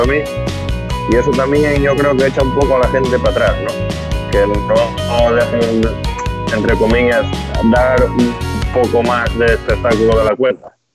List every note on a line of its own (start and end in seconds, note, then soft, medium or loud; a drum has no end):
0.04 0.22 B1 medium
0.04 0.25 B2 medium
0.04 0.25 D#3 medium
0.04 0.25 F#3 medium
0.04 0.25 B3 medium
0.04 0.24 D#4 medium
0.04 0.25 F#4 medium
0.04 0.23 G#4 medium
0.04 0.90 C#5 medium
0.04 kick medium
0.04 closed hi-hat medium
0.25 0.46 F#3 soft
0.25 0.46 B3 soft
0.25 0.47 D#4 soft
0.25 0.46 G#4 soft
0.25 closed hi-hat medium
0.36 0.45 B1 medium
0.46 0.65 F#1 medium
0.46 0.68 B2 medium
0.46 0.68 D#3 medium
0.46 0.69 F#3 medium
0.46 0.68 B3 medium
0.46 0.67 D#4 medium
0.46 0.66 G#4 medium
0.46 snare medium
0.46 closed hi-hat medium
0.68 0.87 A#1 medium
0.68 0.88 F#3 soft
0.68 0.89 B3 soft
0.68 0.90 D#4 medium
0.68 0.89 G#4 medium
0.68 0.90 B4 medium
0.68 kick medium
0.68 closed hi-hat medium
0.89 1.08 B1 medium
0.89 1.11 F#3 medium
0.89 1.11 B3 medium
0.89 1.11 D#4 medium
0.89 1.10 G#4 medium
0.89 1.51 B4 medium
0.89 kick medium
0.89 closed hi-hat medium
1.11 1.48 C#2 medium
1.11 1.32 F#3 soft
1.11 1.32 B3 soft
1.11 1.33 D#4 medium
1.11 1.33 G#4 medium
1.11 kick medium
1.11 closed hi-hat medium
1.32 1.54 B2 medium
1.32 1.54 D#3 medium
1.32 1.54 F#3 medium
1.32 1.54 B3 medium
1.32 1.53 D#4 medium
1.32 1.55 F#4 soft
1.32 1.52 G#4 medium
1.32 1.54 C#5 medium
1.32 snare loud
1.32 closed hi-hat medium
1.53 1.73 A#1 medium
1.53 1.75 F#3 soft
1.53 1.76 B3 soft
1.53 1.76 D#4 soft
1.53 1.75 G#4 medium
1.53 1.76 B4 medium
1.53 open hi-hat medium
1.76 2.37 B1 medium
1.76 1.97 B2 medium
1.76 1.98 D#3 medium
1.76 1.97 F#3 medium
1.76 1.98 B3 medium
1.76 1.98 D#4 medium
1.76 1.98 F#4 medium
1.76 2.16 G#4 medium
1.76 1.96 G#4 medium
1.76 kick medium
1.76 closed hi-hat medium
1.97 2.18 F#3 soft
1.97 2.19 B3 soft
1.97 2.19 D#4 soft
1.97 2.19 G#4 soft
1.97 closed hi-hat medium
2.19 2.40 B2 medium
2.19 2.40 D#3 medium
2.19 2.41 F#3 medium
2.19 2.40 B3 medium
2.19 2.39 D#4 medium
2.19 2.38 G#4 medium
2.19 snare medium
2.19 closed hi-hat medium
2.39 2.67 A#1 medium
2.39 2.59 F#3 soft
2.39 2.61 B3 soft
2.39 2.62 D#4 soft
2.39 2.61 G#4 soft
2.39 2.60 B4 medium
2.39 2.62 B4 medium
2.39 kick medium
2.39 closed hi-hat medium
2.61 2.83 F#3 soft
2.61 2.83 B3 medium
2.61 2.83 D#4 medium
2.61 2.82 G#4 medium
2.61 3.26 B4 medium
2.61 kick medium
2.61 closed hi-hat medium
2.83 3.01 B1 medium
2.83 3.04 F#3 soft
2.83 3.05 B3 soft
2.83 3.04 D#4 soft
2.83 3.04 G#4 medium
2.83 3.04 B4 medium
2.83 kick medium
2.83 closed hi-hat medium
3.04 3.23 D#2 medium
3.04 3.26 B2 medium
3.04 3.26 D#3 medium
3.04 3.26 F#3 medium
3.04 3.26 B3 medium
3.04 3.25 D#4 medium
3.04 3.26 F#4 medium
3.04 3.24 G#4 medium
3.04 3.26 C#5 medium
3.04 snare loud
3.04 closed hi-hat medium
3.26 3.62 G#1 medium
3.26 3.46 F#3 soft
3.26 3.46 B3 soft
3.26 3.47 D#4 soft
3.26 3.47 G#4 medium
3.26 3.47 B4 medium
3.26 3.46 D#5 medium
3.26 kick medium
3.26 open hi-hat medium
3.46 3.68 G#2 medium
3.46 3.69 D#3 medium
3.46 3.69 F#3 medium
3.46 3.69 B3 medium
3.46 3.69 D#4 medium
3.46 3.69 F#4 medium
3.46 3.67 G#4 medium
3.46 4.33 C#5 medium
3.46 kick medium
3.46 closed hi-hat medium
3.68 3.91 F#3 soft
3.68 3.91 B3 soft
3.68 3.91 D#4 soft
3.68 3.90 G#4 soft
3.68 closed hi-hat medium
3.79 3.89 G#1 medium
3.90 4.09 D#2 medium
3.90 4.12 G#2 medium
3.90 4.12 D#3 medium
3.90 4.13 F#3 medium
3.90 4.12 B3 medium
3.90 4.11 D#4 medium
3.90 4.10 G#4 medium
3.90 snare medium
3.90 closed hi-hat medium
4.11 4.30 G#1 medium
4.11 4.31 F#3 soft
4.11 4.32 B3 soft
4.11 4.33 D#4 soft
4.11 4.33 G#4 medium
4.11 4.33 B4 medium
4.11 kick medium
4.11 closed hi-hat medium
4.32 4.51 A#1 medium
4.32 4.54 F#3 medium
4.32 4.55 B3 medium
4.32 4.54 D#4 medium
4.32 4.53 G#4 medium
4.32 4.97 B4 medium
4.32 kick medium
4.32 closed hi-hat medium
4.54 4.91 B1 medium
4.54 4.76 F#3 soft
4.54 4.76 B3 soft
4.54 4.76 D#4 soft
4.54 4.76 G#4 medium
4.54 kick medium
4.54 closed hi-hat medium
4.75 4.97 G#2 medium
4.75 4.98 D#3 medium
4.75 4.98 F#3 medium
4.75 4.98 B3 medium
4.75 4.98 D#4 medium
4.75 4.98 F#4 medium
4.75 4.96 G#4 medium
4.75 4.97 C#5 medium
4.75 snare medium
4.75 closed hi-hat medium
4.97 5.15 F#1 medium
4.97 5.18 F#3 soft
4.97 5.19 B3 soft
4.97 5.19 D#4 soft
4.97 5.19 G#4 soft
4.97 5.19 B4 medium
4.97 5.18 D#5 medium
4.97 open hi-hat medium
5.18 5.80 G#1 medium
5.18 5.41 G#2 medium
5.18 5.41 D#3 medium
5.18 5.41 F#3 medium
5.18 5.40 B3 medium
5.18 5.40 D#4 medium
5.18 5.40 F#4 medium
5.18 5.39 G#4 medium
5.18 6.05 C#5 medium
5.18 kick medium
5.18 closed hi-hat medium
5.40 5.62 F#3 soft
5.40 5.62 B3 soft
5.40 5.62 D#4 soft
5.40 5.62 G#4 soft
5.40 closed hi-hat medium
5.61 5.83 G#2 medium
5.61 5.83 D#3 medium
5.61 5.84 F#3 medium
5.61 5.84 B3 medium
5.61 5.83 D#4 medium
5.61 5.82 G#4 medium
5.61 snare medium
5.61 closed hi-hat medium
5.83 6.11 F#1 medium
5.83 6.02 F#3 soft
5.83 6.04 B3 medium
5.83 6.05 D#4 medium
5.83 6.05 G#4 medium
5.83 6.04 B4 medium
5.83 kick medium
5.83 closed hi-hat medium
6.04 6.26 F#3 medium
6.04 6.26 B3 medium
6.04 6.26 D#4 medium
6.04 6.24 G#4 medium
6.04 6.52 B4 medium
6.04 kick medium
6.04 closed hi-hat medium
6.26 6.63 G#1 medium
6.26 6.47 F#3 soft
6.26 6.48 B3 soft
6.26 6.48 D#4 medium
6.26 6.47 G#4 soft
6.26 6.47 B4 medium
6.26 kick medium
6.26 closed hi-hat medium
6.47 6.69 G#2 medium
6.47 6.69 D#3 medium
6.47 6.70 F#3 medium
6.47 6.70 B3 medium
6.47 6.69 D#4 medium
6.47 6.70 F#4 soft
6.47 6.68 G#4 medium
6.47 6.69 C#5 medium
6.47 snare medium
6.47 closed hi-hat medium
6.52 6.70 A#4 medium
6.69 6.87 A#1 medium
6.69 6.90 F#3 soft
6.69 6.91 B3 soft
6.69 6.91 D#4 soft
6.69 6.91 G#4 soft
6.69 6.91 A#4 medium
6.69 6.91 B4 medium
6.69 kick medium
6.69 open hi-hat medium
6.90 7.09 F#1 medium
6.90 7.12 F#3 medium
6.90 7.13 A#3 medium
6.90 7.13 C#4 medium
6.90 7.12 F#4 medium
6.90 7.54 G#4 medium
6.90 7.11 G#4 medium
6.90 kick medium
6.90 closed hi-hat medium
7.12 7.53 B3 medium
7.12 7.33 C#4 soft
7.12 7.34 F#4 soft
7.12 7.33 G#4 medium
7.12 closed hi-hat medium
7.22 7.32 F#1 medium
7.33 7.51 C#2 medium
7.33 7.55 F#3 medium
7.33 7.55 A#3 medium
7.33 7.55 C#4 medium
7.33 7.55 F#4 medium
7.33 7.54 G#4 medium
7.33 snare medium
7.33 closed hi-hat medium
7.55 7.73 F#1 medium
7.55 7.76 C#4 soft
7.55 7.77 F#4 soft
7.55 7.77 G#4 medium
7.55 9.87 A#4 medium
7.55 7.76 A#4 medium
7.55 kick medium
7.55 closed hi-hat medium
7.76 7.94 G#1 medium
7.76 7.98 A#3 medium
7.76 7.98 C#4 medium
7.76 7.98 F#4 medium
7.76 7.96 G#4 medium
7.76 kick medium
7.76 closed hi-hat loud
7.97 8.34 A#1 medium
7.97 8.19 C#4 soft
7.97 8.19 F#4 medium
7.97 8.19 G#4 medium
7.97 kick medium
7.97 closed hi-hat medium
8.19 8.40 F#3 medium
8.19 8.41 A#3 medium
8.19 8.41 C#4 medium
8.19 8.40 F#4 medium
8.19 8.38 G#4 medium
8.19 8.40 B4 medium
8.19 snare medium
8.19 closed hi-hat medium
8.40 8.59 E1 medium
8.40 8.62 C#4 soft
8.40 8.62 F#4 medium
8.40 8.62 G#4 medium
8.40 8.62 A#4 medium
8.40 open hi-hat medium
8.62 9.23 F#1 medium
8.62 8.84 F#3 medium
8.62 8.84 A#3 medium
8.62 8.84 C#4 medium
8.62 8.85 F#4 medium
8.62 8.82 G#4 medium
8.62 kick medium
8.62 closed hi-hat medium
8.84 9.25 B3 medium
8.84 9.05 C#4 soft
8.84 9.06 F#4 medium
8.84 9.05 G#4 medium
8.84 closed hi-hat medium
9.05 9.27 F#3 medium
9.05 9.27 A#3 medium
9.05 9.27 C#4 medium
9.05 9.27 F#4 medium
9.05 9.25 G#4 medium
9.05 snare medium
9.05 closed hi-hat medium
9.26 9.54 E1 medium
9.26 9.48 C#4 soft
9.26 9.49 F#4 medium
9.26 9.48 G#4 medium
9.26 9.47 A#4 medium
9.26 kick medium
9.26 closed hi-hat medium
9.48 9.69 A#3 medium
9.48 9.70 C#4 medium
9.48 9.69 F#4 medium
9.48 9.67 G#4 medium
9.48 kick medium
9.48 closed hi-hat medium
9.69 9.88 F#1 medium
9.69 9.90 C#4 medium
9.69 9.91 D#4 soft
9.69 9.90 F#4 medium
9.69 9.91 G#4 medium
9.69 9.90 B4 medium
9.69 kick medium
9.69 closed hi-hat medium
9.90 10.09 A#1 medium
9.90 10.12 F#3 medium
9.90 10.12 A#3 medium
9.90 10.13 C#4 medium
9.90 10.12 F#4 medium
9.90 10.11 G#4 medium
9.90 10.12 C#5 medium
9.90 snare loud
9.90 closed hi-hat medium
10.12 10.29 E1 medium
10.12 10.29 C#4 soft
10.12 10.29 F#4 medium
10.12 10.29 G#4 medium
10.12 10.29 A#4 medium
10.12 kick medium
10.12 open hi-hat medium